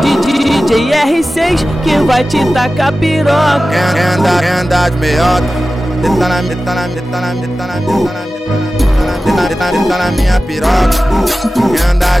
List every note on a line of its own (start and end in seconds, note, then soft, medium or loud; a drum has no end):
0.00 1.19 G3 medium
0.00 1.19 A#3 medium
0.00 1.24 A#3 medium
0.00 0.18 D#4 medium
0.00 0.46 D#4 medium
0.00 1.23 D#4 medium
0.00 1.24 G4 medium
0.00 1.26 G4 medium
0.00 0.95 A#4 medium
0.00 0.45 D#5 medium
0.00 1.23 D#5 medium
0.00 0.95 A#5 medium
0.00 0.50 D#6 medium
0.46 0.54 D#2 medium
0.46 0.56 D#2 medium
0.46 0.54 D#2 soft
0.46 0.54 C#4 medium
0.46 0.99 C#4 medium
0.46 0.97 C#5 medium
0.46 0.99 C#6 medium
0.72 0.82 D#2 medium
0.72 0.80 D#2 medium
0.72 0.96 D#4 medium
0.98 1.46 B3 medium
0.98 1.46 G4 medium
0.98 1.46 B4 medium
1.23 1.33 D#2 medium
1.23 1.32 D#2 soft
1.23 1.31 C#4 soft
1.49 4.56 G#1 medium
1.49 4.55 G#2 medium
1.49 2.23 G#2 medium
1.49 4.56 B3 medium
1.49 4.56 D#4 soft
1.49 3.04 B4 medium
1.49 3.01 D#5 medium
1.49 impact medium
1.53 2.86 D#4 medium
3.03 3.54 C#4 medium
3.03 3.55 A#4 medium
3.03 3.55 C#5 medium
3.57 4.07 B3 medium
3.57 4.07 G#4 medium
3.57 4.08 B4 medium
4.58 7.66 B1 medium
4.58 7.65 B2 medium
4.58 7.65 B3 soft
4.58 6.10 D#4 medium
4.58 7.66 D#4 medium
4.58 6.11 B4 medium
4.58 6.11 D#5 medium
6.15 6.66 F#4 medium
6.15 6.65 D#5 medium
6.15 6.66 F#5 medium
6.66 7.68 B3 medium
6.66 7.70 F#4 medium
6.66 7.68 B4 medium
7.69 7.80 G#1 medium
7.69 7.78 G#1 medium
7.69 7.77 G#2 medium
7.69 7.93 B3 medium
7.69 7.94 D#4 medium
7.69 9.25 D#4 medium
7.69 9.22 B4 medium
7.69 9.22 D#5 loud
7.94 8.06 G#1 soft
7.94 8.04 G#1 soft
7.94 8.03 G#2 soft
7.94 8.03 G#3 medium
7.94 8.02 B3 soft
8.47 8.57 G#1 medium
8.47 8.55 G#1 medium
8.47 8.55 G#2 medium
8.47 8.71 B3 medium
8.47 8.71 D#4 medium
8.73 8.83 G#1 soft
8.73 8.81 G#1 soft
8.73 8.81 G#2 soft
8.73 8.82 G#3 soft
8.73 8.82 B3 soft
8.98 9.07 G#1 soft
8.98 9.10 G#1 soft
8.98 9.06 G#2 soft
8.98 9.07 D#3 soft
8.98 9.07 G#3 soft
9.22 9.33 G#1 medium
9.22 9.33 G#2 medium
9.22 9.49 B3 medium
9.22 9.49 D#4 medium
9.22 10.25 G#4 medium
9.22 10.29 G#5 loud
9.26 9.36 G#1 medium
9.26 10.27 D#5 medium
9.50 9.59 G#1 soft
9.50 9.61 G#1 soft
9.50 9.58 G#2 soft
9.50 9.59 G#3 soft
9.50 9.60 B3 medium
10.02 10.13 G#1 medium
10.02 10.11 G#1 medium
10.02 10.10 G#2 medium
10.02 10.27 B3 medium
10.02 10.27 D#4 medium
10.27 10.37 G#1 soft
10.27 10.39 G#1 soft
10.27 10.36 G#2 soft
10.27 10.37 G#3 soft
10.27 10.78 B3 medium
10.27 10.37 B3 soft
10.27 10.81 G#4 medium
10.27 10.79 B4 medium
10.53 10.62 G#1 soft
10.53 10.66 G#1 soft
10.53 10.61 G#2 soft
10.53 10.63 D#3 soft
10.53 10.63 G#3 soft
10.80 10.88 B1 medium
10.80 10.91 B1 medium
10.80 10.88 B2 medium
10.80 11.05 B3 medium
10.80 11.67 D#4 medium
10.80 11.05 D#4 medium
10.80 11.82 B4 medium
10.80 11.84 D#5 medium
11.06 11.14 B1 soft
11.06 11.17 B1 soft
11.06 11.14 B2 soft
11.06 11.15 F#3 soft
11.06 11.15 B3 soft
11.58 11.66 B1 medium
11.58 11.68 B1 medium
11.58 11.66 B2 medium
11.58 11.82 B3 medium
11.58 11.82 D#4 medium
11.83 11.90 B1 soft
11.83 11.90 B2 soft
11.83 11.90 F#3 soft
11.83 11.90 B3 soft
11.83 11.90 F#4 soft
11.83 11.90 D#5 medium
11.83 11.90 F#5 medium